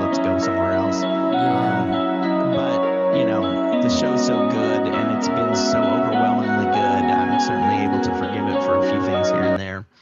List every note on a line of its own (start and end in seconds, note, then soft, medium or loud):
0.00 3.69 F#3 medium
0.00 0.12 C#4 medium
0.00 9.56 C#4 medium
0.00 0.71 E4 soft
0.00 3.69 E4 medium
0.00 0.16 D#5 medium
0.00 8.49 A#5 medium
0.13 1.02 C#4 medium
0.13 1.36 E5 loud
0.42 2.83 A#4 soft
0.73 1.61 E4 soft
1.03 1.32 C#4 medium
1.32 1.92 C#4 medium
1.32 1.95 F#5 medium
1.63 2.22 E4 medium
1.93 2.52 C#4 medium
1.93 2.25 E5 medium
2.23 3.12 E4 medium
2.23 2.56 D#5 medium
2.53 3.42 C#4 medium
2.53 3.45 C#5 medium
2.83 5.22 A#4 medium
3.13 3.79 E4 soft
3.43 4.32 C#4 medium
3.43 3.75 E5 medium
3.72 8.49 G#3 medium
3.72 8.49 B3 medium
3.72 6.11 B3 medium
3.72 8.48 F#4 medium
3.72 4.93 D#5 medium
4.03 4.62 F#4 medium
4.33 4.92 C#4 soft
4.62 5.52 F#4 medium
4.92 5.82 C#4 medium
4.92 6.16 E5 loud
5.23 7.62 A#4 soft
5.53 6.42 F#4 soft
5.83 6.72 C#4 soft
6.13 8.53 B3 medium
6.13 6.43 F#5 loud
6.43 7.02 F#4 medium
6.43 6.76 F#5 medium
6.73 7.32 C#4 medium
6.73 8.24 G#5 loud
7.03 7.92 F#4 soft
7.33 8.22 C#4 medium
7.62 9.56 A#4 medium
7.93 8.83 F#4 soft
8.23 8.53 C#4 medium
8.52 9.56 F#3 medium
8.52 9.12 C#4 medium
8.52 9.56 D#4 medium
8.52 9.56 A#4 medium
8.52 9.16 C#5 loud
8.83 9.42 F#4 medium
9.13 9.56 C#4 soft
9.13 9.56 D#5 loud
9.43 9.56 F#4 medium